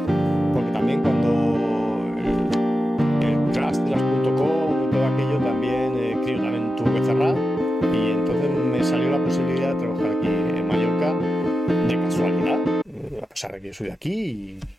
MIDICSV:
0, 0, Header, 1, 2, 480
1, 0, Start_track
1, 0, Key_signature, -2, "minor"
1, 0, Tempo, 967742
1, 39, Time_signature, 4, 2, 24, 8
1, 6360, End_track
2, 0, Start_track
2, 0, Title_t, "Steel-string acoustic guitar"
2, 0, Program_c, 0, 25
2, 33, Note_on_c, 0, 43, 57
2, 37, Note_on_c, 0, 50, 66
2, 39, Note_on_c, 0, 53, 66
2, 40, Note_on_c, 0, 58, 69
2, 43, Note_on_c, 0, 62, 61
2, 45, Note_on_c, 0, 67, 76
2, 268, Note_off_c, 0, 53, 0
2, 274, Note_on_c, 0, 53, 50
2, 275, Note_off_c, 0, 58, 0
2, 276, Note_off_c, 0, 43, 0
2, 278, Note_off_c, 0, 50, 0
2, 281, Note_off_c, 0, 62, 0
2, 281, Note_on_c, 0, 58, 45
2, 282, Note_off_c, 0, 67, 0
2, 287, Note_on_c, 0, 62, 53
2, 291, Note_on_c, 0, 67, 53
2, 388, Note_off_c, 0, 67, 0
2, 394, Note_on_c, 0, 67, 44
2, 395, Note_off_c, 0, 62, 0
2, 396, Note_off_c, 0, 53, 0
2, 400, Note_off_c, 0, 58, 0
2, 401, Note_on_c, 0, 62, 45
2, 405, Note_on_c, 0, 58, 41
2, 410, Note_on_c, 0, 53, 37
2, 512, Note_off_c, 0, 53, 0
2, 513, Note_on_c, 0, 43, 68
2, 515, Note_off_c, 0, 58, 0
2, 516, Note_on_c, 0, 50, 61
2, 517, Note_off_c, 0, 62, 0
2, 517, Note_off_c, 0, 67, 0
2, 518, Note_on_c, 0, 53, 67
2, 521, Note_on_c, 0, 58, 73
2, 523, Note_on_c, 0, 62, 72
2, 525, Note_on_c, 0, 67, 73
2, 748, Note_off_c, 0, 53, 0
2, 754, Note_on_c, 0, 53, 46
2, 755, Note_off_c, 0, 58, 0
2, 756, Note_off_c, 0, 43, 0
2, 757, Note_off_c, 0, 50, 0
2, 761, Note_off_c, 0, 62, 0
2, 761, Note_on_c, 0, 58, 53
2, 762, Note_off_c, 0, 67, 0
2, 767, Note_on_c, 0, 62, 57
2, 771, Note_on_c, 0, 67, 55
2, 1108, Note_off_c, 0, 67, 0
2, 1113, Note_on_c, 0, 67, 45
2, 1115, Note_off_c, 0, 62, 0
2, 1116, Note_off_c, 0, 53, 0
2, 1120, Note_off_c, 0, 58, 0
2, 1121, Note_on_c, 0, 62, 42
2, 1125, Note_on_c, 0, 58, 37
2, 1129, Note_on_c, 0, 53, 33
2, 1229, Note_off_c, 0, 53, 0
2, 1235, Note_off_c, 0, 58, 0
2, 1235, Note_on_c, 0, 53, 47
2, 1236, Note_off_c, 0, 67, 0
2, 1240, Note_off_c, 0, 62, 0
2, 1241, Note_on_c, 0, 58, 48
2, 1245, Note_on_c, 0, 62, 51
2, 1251, Note_on_c, 0, 67, 56
2, 1477, Note_off_c, 0, 53, 0
2, 1478, Note_on_c, 0, 43, 62
2, 1480, Note_off_c, 0, 58, 0
2, 1480, Note_on_c, 0, 50, 72
2, 1482, Note_off_c, 0, 62, 0
2, 1482, Note_on_c, 0, 53, 74
2, 1483, Note_off_c, 0, 67, 0
2, 1485, Note_on_c, 0, 58, 73
2, 1488, Note_on_c, 0, 62, 75
2, 1489, Note_on_c, 0, 67, 73
2, 1709, Note_off_c, 0, 53, 0
2, 1715, Note_off_c, 0, 58, 0
2, 1715, Note_on_c, 0, 53, 48
2, 1718, Note_off_c, 0, 43, 0
2, 1719, Note_off_c, 0, 50, 0
2, 1721, Note_on_c, 0, 58, 53
2, 1723, Note_off_c, 0, 62, 0
2, 1724, Note_off_c, 0, 67, 0
2, 1728, Note_on_c, 0, 62, 58
2, 1731, Note_on_c, 0, 67, 58
2, 1828, Note_off_c, 0, 67, 0
2, 1834, Note_off_c, 0, 62, 0
2, 1834, Note_on_c, 0, 67, 49
2, 1837, Note_off_c, 0, 53, 0
2, 1840, Note_off_c, 0, 58, 0
2, 1840, Note_on_c, 0, 62, 45
2, 1845, Note_on_c, 0, 58, 37
2, 1850, Note_on_c, 0, 53, 40
2, 1955, Note_on_c, 0, 48, 65
2, 1956, Note_off_c, 0, 53, 0
2, 1956, Note_off_c, 0, 67, 0
2, 1958, Note_on_c, 0, 55, 70
2, 1959, Note_off_c, 0, 62, 0
2, 1960, Note_off_c, 0, 58, 0
2, 1962, Note_on_c, 0, 60, 79
2, 1964, Note_on_c, 0, 63, 74
2, 1966, Note_on_c, 0, 67, 69
2, 2192, Note_off_c, 0, 55, 0
2, 2197, Note_off_c, 0, 48, 0
2, 2198, Note_off_c, 0, 60, 0
2, 2198, Note_on_c, 0, 55, 50
2, 2201, Note_off_c, 0, 63, 0
2, 2202, Note_off_c, 0, 67, 0
2, 2204, Note_on_c, 0, 60, 52
2, 2208, Note_on_c, 0, 63, 53
2, 2213, Note_on_c, 0, 67, 60
2, 2311, Note_off_c, 0, 67, 0
2, 2317, Note_on_c, 0, 67, 46
2, 2318, Note_off_c, 0, 55, 0
2, 2319, Note_off_c, 0, 63, 0
2, 2321, Note_off_c, 0, 60, 0
2, 2325, Note_on_c, 0, 63, 46
2, 2334, Note_on_c, 0, 60, 43
2, 2438, Note_off_c, 0, 60, 0
2, 2438, Note_off_c, 0, 67, 0
2, 2438, Note_on_c, 0, 48, 69
2, 2440, Note_off_c, 0, 63, 0
2, 2443, Note_on_c, 0, 55, 74
2, 2444, Note_on_c, 0, 60, 74
2, 2446, Note_on_c, 0, 63, 72
2, 2449, Note_on_c, 0, 67, 76
2, 2666, Note_off_c, 0, 55, 0
2, 2672, Note_off_c, 0, 60, 0
2, 2672, Note_on_c, 0, 55, 53
2, 2678, Note_off_c, 0, 63, 0
2, 2678, Note_on_c, 0, 60, 49
2, 2679, Note_off_c, 0, 48, 0
2, 2684, Note_off_c, 0, 67, 0
2, 2684, Note_on_c, 0, 63, 58
2, 2689, Note_on_c, 0, 67, 53
2, 3029, Note_off_c, 0, 67, 0
2, 3035, Note_off_c, 0, 55, 0
2, 3035, Note_on_c, 0, 67, 45
2, 3037, Note_off_c, 0, 63, 0
2, 3038, Note_off_c, 0, 60, 0
2, 3043, Note_on_c, 0, 63, 47
2, 3051, Note_on_c, 0, 60, 36
2, 3154, Note_on_c, 0, 55, 49
2, 3155, Note_off_c, 0, 60, 0
2, 3157, Note_off_c, 0, 67, 0
2, 3161, Note_off_c, 0, 63, 0
2, 3161, Note_on_c, 0, 60, 53
2, 3166, Note_on_c, 0, 63, 56
2, 3169, Note_on_c, 0, 67, 51
2, 3395, Note_off_c, 0, 55, 0
2, 3397, Note_off_c, 0, 60, 0
2, 3397, Note_on_c, 0, 48, 64
2, 3399, Note_off_c, 0, 63, 0
2, 3401, Note_on_c, 0, 55, 73
2, 3402, Note_off_c, 0, 67, 0
2, 3403, Note_on_c, 0, 60, 69
2, 3405, Note_on_c, 0, 63, 73
2, 3408, Note_on_c, 0, 67, 78
2, 3634, Note_off_c, 0, 55, 0
2, 3635, Note_off_c, 0, 60, 0
2, 3636, Note_on_c, 0, 53, 53
2, 3638, Note_off_c, 0, 48, 0
2, 3641, Note_on_c, 0, 60, 53
2, 3642, Note_off_c, 0, 63, 0
2, 3644, Note_off_c, 0, 67, 0
2, 3648, Note_on_c, 0, 63, 59
2, 3651, Note_on_c, 0, 69, 61
2, 3750, Note_off_c, 0, 69, 0
2, 3756, Note_on_c, 0, 69, 50
2, 3757, Note_off_c, 0, 53, 0
2, 3760, Note_off_c, 0, 60, 0
2, 3760, Note_off_c, 0, 63, 0
2, 3766, Note_on_c, 0, 63, 47
2, 3772, Note_on_c, 0, 60, 40
2, 3875, Note_off_c, 0, 60, 0
2, 3875, Note_on_c, 0, 53, 71
2, 3876, Note_off_c, 0, 63, 0
2, 3877, Note_off_c, 0, 69, 0
2, 3881, Note_on_c, 0, 60, 74
2, 3882, Note_on_c, 0, 63, 78
2, 3886, Note_on_c, 0, 69, 88
2, 4116, Note_off_c, 0, 53, 0
2, 4120, Note_off_c, 0, 60, 0
2, 4120, Note_off_c, 0, 63, 0
2, 4122, Note_off_c, 0, 69, 0
2, 4122, Note_on_c, 0, 53, 51
2, 4127, Note_on_c, 0, 60, 56
2, 4132, Note_on_c, 0, 63, 57
2, 4137, Note_on_c, 0, 69, 57
2, 4233, Note_off_c, 0, 69, 0
2, 4239, Note_on_c, 0, 69, 54
2, 4240, Note_off_c, 0, 53, 0
2, 4242, Note_off_c, 0, 63, 0
2, 4243, Note_off_c, 0, 60, 0
2, 4248, Note_on_c, 0, 63, 46
2, 4256, Note_on_c, 0, 60, 41
2, 4356, Note_off_c, 0, 60, 0
2, 4357, Note_on_c, 0, 53, 68
2, 4359, Note_off_c, 0, 69, 0
2, 4360, Note_off_c, 0, 63, 0
2, 4362, Note_on_c, 0, 60, 77
2, 4366, Note_on_c, 0, 63, 87
2, 4367, Note_on_c, 0, 69, 87
2, 4586, Note_off_c, 0, 53, 0
2, 4592, Note_on_c, 0, 53, 58
2, 4596, Note_off_c, 0, 60, 0
2, 4599, Note_off_c, 0, 63, 0
2, 4602, Note_on_c, 0, 60, 63
2, 4603, Note_off_c, 0, 69, 0
2, 4605, Note_on_c, 0, 63, 66
2, 4610, Note_on_c, 0, 69, 65
2, 4947, Note_off_c, 0, 69, 0
2, 4953, Note_on_c, 0, 69, 46
2, 4956, Note_off_c, 0, 53, 0
2, 4956, Note_off_c, 0, 63, 0
2, 4960, Note_off_c, 0, 60, 0
2, 4962, Note_on_c, 0, 63, 47
2, 4972, Note_on_c, 0, 60, 38
2, 5073, Note_on_c, 0, 53, 52
2, 5076, Note_off_c, 0, 60, 0
2, 5076, Note_off_c, 0, 69, 0
2, 5081, Note_off_c, 0, 63, 0
2, 5082, Note_on_c, 0, 60, 55
2, 5087, Note_on_c, 0, 63, 60
2, 5091, Note_on_c, 0, 69, 61
2, 5308, Note_off_c, 0, 53, 0
2, 5313, Note_off_c, 0, 60, 0
2, 5314, Note_on_c, 0, 53, 78
2, 5318, Note_off_c, 0, 63, 0
2, 5319, Note_on_c, 0, 60, 71
2, 5320, Note_off_c, 0, 69, 0
2, 5324, Note_on_c, 0, 63, 75
2, 5326, Note_on_c, 0, 69, 80
2, 5550, Note_off_c, 0, 53, 0
2, 5554, Note_off_c, 0, 60, 0
2, 5556, Note_on_c, 0, 53, 56
2, 5560, Note_on_c, 0, 60, 58
2, 5561, Note_off_c, 0, 63, 0
2, 5562, Note_off_c, 0, 69, 0
2, 5567, Note_on_c, 0, 63, 59
2, 5571, Note_on_c, 0, 69, 63
2, 5668, Note_off_c, 0, 69, 0
2, 5674, Note_on_c, 0, 69, 60
2, 5677, Note_off_c, 0, 53, 0
2, 5678, Note_off_c, 0, 63, 0
2, 5679, Note_off_c, 0, 60, 0
2, 5684, Note_on_c, 0, 63, 51
2, 5690, Note_on_c, 0, 60, 42
2, 5793, Note_off_c, 0, 60, 0
2, 5794, Note_on_c, 0, 53, 72
2, 5796, Note_off_c, 0, 63, 0
2, 5797, Note_off_c, 0, 69, 0
2, 5799, Note_on_c, 0, 60, 76
2, 5802, Note_on_c, 0, 63, 83
2, 5805, Note_on_c, 0, 69, 83
2, 6026, Note_off_c, 0, 53, 0
2, 6032, Note_on_c, 0, 53, 60
2, 6034, Note_off_c, 0, 60, 0
2, 6039, Note_off_c, 0, 63, 0
2, 6040, Note_on_c, 0, 60, 59
2, 6042, Note_off_c, 0, 69, 0
2, 6045, Note_on_c, 0, 63, 60
2, 6048, Note_on_c, 0, 69, 63
2, 6148, Note_off_c, 0, 69, 0
2, 6154, Note_on_c, 0, 69, 59
2, 6155, Note_off_c, 0, 53, 0
2, 6158, Note_off_c, 0, 63, 0
2, 6159, Note_off_c, 0, 60, 0
2, 6164, Note_on_c, 0, 63, 48
2, 6170, Note_on_c, 0, 60, 43
2, 6273, Note_off_c, 0, 60, 0
2, 6276, Note_off_c, 0, 69, 0
2, 6276, Note_on_c, 0, 53, 72
2, 6277, Note_off_c, 0, 63, 0
2, 6279, Note_on_c, 0, 60, 79
2, 6283, Note_on_c, 0, 63, 76
2, 6285, Note_on_c, 0, 69, 83
2, 6360, Note_off_c, 0, 53, 0
2, 6360, Note_off_c, 0, 60, 0
2, 6360, Note_off_c, 0, 63, 0
2, 6360, Note_off_c, 0, 69, 0
2, 6360, End_track
0, 0, End_of_file